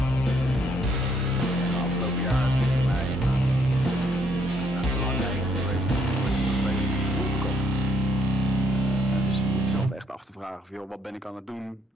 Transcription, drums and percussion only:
0, 0, Header, 1, 2, 480
1, 0, Start_track
1, 0, Tempo, 584795
1, 685, Time_signature, 4, 2, 24, 8
1, 2134, Tempo, 632911
1, 3574, Tempo, 698487
1, 4534, Tempo, 732601
1, 8450, End_track
2, 0, Start_track
2, 0, Title_t, "Drums"
2, 95, Note_on_c, 9, 42, 48
2, 177, Note_off_c, 9, 42, 0
2, 209, Note_on_c, 9, 42, 99
2, 218, Note_on_c, 9, 38, 101
2, 291, Note_off_c, 9, 42, 0
2, 300, Note_off_c, 9, 38, 0
2, 444, Note_on_c, 9, 42, 80
2, 448, Note_on_c, 9, 36, 105
2, 453, Note_on_c, 9, 38, 34
2, 526, Note_off_c, 9, 42, 0
2, 530, Note_off_c, 9, 36, 0
2, 535, Note_off_c, 9, 38, 0
2, 683, Note_on_c, 9, 49, 106
2, 686, Note_on_c, 9, 36, 116
2, 765, Note_off_c, 9, 49, 0
2, 768, Note_off_c, 9, 36, 0
2, 803, Note_on_c, 9, 42, 57
2, 885, Note_off_c, 9, 42, 0
2, 921, Note_on_c, 9, 42, 88
2, 1003, Note_off_c, 9, 42, 0
2, 1162, Note_on_c, 9, 42, 112
2, 1172, Note_on_c, 9, 38, 124
2, 1245, Note_off_c, 9, 42, 0
2, 1254, Note_off_c, 9, 38, 0
2, 1403, Note_on_c, 9, 42, 85
2, 1485, Note_off_c, 9, 42, 0
2, 1521, Note_on_c, 9, 42, 57
2, 1604, Note_off_c, 9, 42, 0
2, 1647, Note_on_c, 9, 42, 118
2, 1729, Note_off_c, 9, 42, 0
2, 1888, Note_on_c, 9, 42, 88
2, 1890, Note_on_c, 9, 36, 115
2, 1970, Note_off_c, 9, 42, 0
2, 1972, Note_off_c, 9, 36, 0
2, 2017, Note_on_c, 9, 42, 50
2, 2099, Note_off_c, 9, 42, 0
2, 2134, Note_on_c, 9, 42, 107
2, 2142, Note_on_c, 9, 38, 106
2, 2210, Note_off_c, 9, 42, 0
2, 2218, Note_off_c, 9, 38, 0
2, 2369, Note_on_c, 9, 36, 106
2, 2371, Note_on_c, 9, 42, 75
2, 2445, Note_off_c, 9, 36, 0
2, 2446, Note_off_c, 9, 42, 0
2, 2485, Note_on_c, 9, 42, 51
2, 2561, Note_off_c, 9, 42, 0
2, 2603, Note_on_c, 9, 36, 114
2, 2603, Note_on_c, 9, 42, 105
2, 2679, Note_off_c, 9, 36, 0
2, 2679, Note_off_c, 9, 42, 0
2, 2842, Note_on_c, 9, 42, 74
2, 2918, Note_off_c, 9, 42, 0
2, 2961, Note_on_c, 9, 42, 53
2, 2970, Note_on_c, 9, 38, 36
2, 3037, Note_off_c, 9, 42, 0
2, 3045, Note_off_c, 9, 38, 0
2, 3080, Note_on_c, 9, 42, 98
2, 3088, Note_on_c, 9, 38, 120
2, 3155, Note_off_c, 9, 42, 0
2, 3164, Note_off_c, 9, 38, 0
2, 3324, Note_on_c, 9, 42, 74
2, 3400, Note_off_c, 9, 42, 0
2, 3572, Note_on_c, 9, 42, 116
2, 3641, Note_off_c, 9, 42, 0
2, 3803, Note_on_c, 9, 42, 83
2, 3806, Note_on_c, 9, 36, 113
2, 3872, Note_off_c, 9, 42, 0
2, 3875, Note_off_c, 9, 36, 0
2, 3922, Note_on_c, 9, 42, 44
2, 3991, Note_off_c, 9, 42, 0
2, 4043, Note_on_c, 9, 42, 104
2, 4050, Note_on_c, 9, 38, 109
2, 4112, Note_off_c, 9, 42, 0
2, 4119, Note_off_c, 9, 38, 0
2, 4293, Note_on_c, 9, 38, 69
2, 4362, Note_off_c, 9, 38, 0
2, 4408, Note_on_c, 9, 43, 101
2, 4477, Note_off_c, 9, 43, 0
2, 4535, Note_on_c, 9, 36, 110
2, 4541, Note_on_c, 9, 38, 101
2, 4601, Note_off_c, 9, 36, 0
2, 4607, Note_off_c, 9, 38, 0
2, 4776, Note_on_c, 9, 36, 101
2, 4776, Note_on_c, 9, 57, 88
2, 4842, Note_off_c, 9, 36, 0
2, 4842, Note_off_c, 9, 57, 0
2, 8450, End_track
0, 0, End_of_file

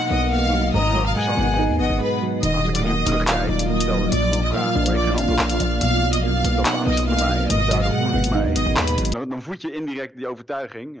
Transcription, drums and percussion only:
0, 0, Header, 1, 2, 480
1, 0, Start_track
1, 0, Tempo, 422535
1, 841, Time_signature, 4, 2, 24, 8
1, 10379, End_track
2, 0, Start_track
2, 0, Title_t, "Drums"
2, 2761, Note_on_c, 9, 42, 94
2, 2875, Note_off_c, 9, 42, 0
2, 3122, Note_on_c, 9, 42, 82
2, 3236, Note_off_c, 9, 42, 0
2, 3482, Note_on_c, 9, 42, 79
2, 3596, Note_off_c, 9, 42, 0
2, 3720, Note_on_c, 9, 42, 85
2, 3722, Note_on_c, 9, 39, 114
2, 3833, Note_off_c, 9, 42, 0
2, 3835, Note_off_c, 9, 39, 0
2, 4082, Note_on_c, 9, 42, 89
2, 4195, Note_off_c, 9, 42, 0
2, 4322, Note_on_c, 9, 42, 88
2, 4436, Note_off_c, 9, 42, 0
2, 4681, Note_on_c, 9, 42, 91
2, 4794, Note_off_c, 9, 42, 0
2, 4921, Note_on_c, 9, 42, 78
2, 5035, Note_off_c, 9, 42, 0
2, 5520, Note_on_c, 9, 42, 83
2, 5633, Note_off_c, 9, 42, 0
2, 5882, Note_on_c, 9, 42, 75
2, 5996, Note_off_c, 9, 42, 0
2, 6121, Note_on_c, 9, 39, 115
2, 6234, Note_off_c, 9, 39, 0
2, 6242, Note_on_c, 9, 42, 91
2, 6356, Note_off_c, 9, 42, 0
2, 6362, Note_on_c, 9, 42, 72
2, 6476, Note_off_c, 9, 42, 0
2, 6601, Note_on_c, 9, 42, 92
2, 6715, Note_off_c, 9, 42, 0
2, 6963, Note_on_c, 9, 42, 84
2, 7077, Note_off_c, 9, 42, 0
2, 7322, Note_on_c, 9, 42, 80
2, 7436, Note_off_c, 9, 42, 0
2, 7559, Note_on_c, 9, 42, 90
2, 7561, Note_on_c, 9, 39, 115
2, 7673, Note_off_c, 9, 42, 0
2, 7674, Note_off_c, 9, 39, 0
2, 7922, Note_on_c, 9, 42, 88
2, 8035, Note_off_c, 9, 42, 0
2, 8162, Note_on_c, 9, 42, 91
2, 8276, Note_off_c, 9, 42, 0
2, 8521, Note_on_c, 9, 42, 94
2, 8634, Note_off_c, 9, 42, 0
2, 8761, Note_on_c, 9, 42, 73
2, 8874, Note_off_c, 9, 42, 0
2, 9359, Note_on_c, 9, 42, 84
2, 9473, Note_off_c, 9, 42, 0
2, 9722, Note_on_c, 9, 42, 76
2, 9835, Note_off_c, 9, 42, 0
2, 9960, Note_on_c, 9, 39, 117
2, 10074, Note_off_c, 9, 39, 0
2, 10082, Note_on_c, 9, 42, 88
2, 10195, Note_off_c, 9, 42, 0
2, 10200, Note_on_c, 9, 42, 60
2, 10280, Note_off_c, 9, 42, 0
2, 10280, Note_on_c, 9, 42, 63
2, 10379, Note_off_c, 9, 42, 0
2, 10379, End_track
0, 0, End_of_file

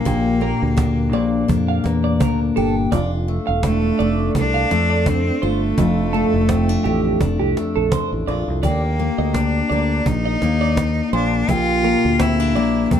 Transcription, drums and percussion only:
0, 0, Header, 1, 2, 480
1, 0, Start_track
1, 0, Key_signature, -1, "major"
1, 0, Tempo, 714286
1, 40, Time_signature, 4, 2, 24, 8
1, 8733, End_track
2, 0, Start_track
2, 0, Title_t, "Cajon"
2, 41, Note_on_c, 9, 36, 110
2, 109, Note_off_c, 9, 36, 0
2, 521, Note_on_c, 9, 38, 108
2, 522, Note_on_c, 9, 36, 103
2, 588, Note_off_c, 9, 38, 0
2, 589, Note_off_c, 9, 36, 0
2, 1003, Note_on_c, 9, 36, 124
2, 1071, Note_off_c, 9, 36, 0
2, 1247, Note_on_c, 9, 38, 94
2, 1315, Note_off_c, 9, 38, 0
2, 1482, Note_on_c, 9, 36, 112
2, 1482, Note_on_c, 9, 38, 105
2, 1549, Note_off_c, 9, 38, 0
2, 1550, Note_off_c, 9, 36, 0
2, 1963, Note_on_c, 9, 36, 118
2, 2030, Note_off_c, 9, 36, 0
2, 2440, Note_on_c, 9, 38, 115
2, 2443, Note_on_c, 9, 36, 101
2, 2507, Note_off_c, 9, 38, 0
2, 2510, Note_off_c, 9, 36, 0
2, 2923, Note_on_c, 9, 36, 127
2, 2990, Note_off_c, 9, 36, 0
2, 3165, Note_on_c, 9, 38, 94
2, 3233, Note_off_c, 9, 38, 0
2, 3401, Note_on_c, 9, 38, 107
2, 3402, Note_on_c, 9, 36, 118
2, 3469, Note_off_c, 9, 38, 0
2, 3470, Note_off_c, 9, 36, 0
2, 3882, Note_on_c, 9, 36, 120
2, 3949, Note_off_c, 9, 36, 0
2, 4360, Note_on_c, 9, 38, 111
2, 4362, Note_on_c, 9, 36, 103
2, 4427, Note_off_c, 9, 38, 0
2, 4429, Note_off_c, 9, 36, 0
2, 4842, Note_on_c, 9, 36, 127
2, 4909, Note_off_c, 9, 36, 0
2, 5087, Note_on_c, 9, 38, 92
2, 5154, Note_off_c, 9, 38, 0
2, 5321, Note_on_c, 9, 36, 117
2, 5321, Note_on_c, 9, 38, 112
2, 5388, Note_off_c, 9, 36, 0
2, 5388, Note_off_c, 9, 38, 0
2, 5801, Note_on_c, 9, 36, 119
2, 5868, Note_off_c, 9, 36, 0
2, 6279, Note_on_c, 9, 38, 98
2, 6280, Note_on_c, 9, 36, 101
2, 6347, Note_off_c, 9, 36, 0
2, 6347, Note_off_c, 9, 38, 0
2, 6761, Note_on_c, 9, 36, 122
2, 6828, Note_off_c, 9, 36, 0
2, 7001, Note_on_c, 9, 38, 94
2, 7068, Note_off_c, 9, 38, 0
2, 7239, Note_on_c, 9, 36, 127
2, 7240, Note_on_c, 9, 38, 111
2, 7306, Note_off_c, 9, 36, 0
2, 7307, Note_off_c, 9, 38, 0
2, 7718, Note_on_c, 9, 36, 114
2, 7786, Note_off_c, 9, 36, 0
2, 8195, Note_on_c, 9, 38, 113
2, 8197, Note_on_c, 9, 36, 108
2, 8263, Note_off_c, 9, 38, 0
2, 8265, Note_off_c, 9, 36, 0
2, 8677, Note_on_c, 9, 36, 127
2, 8733, Note_off_c, 9, 36, 0
2, 8733, End_track
0, 0, End_of_file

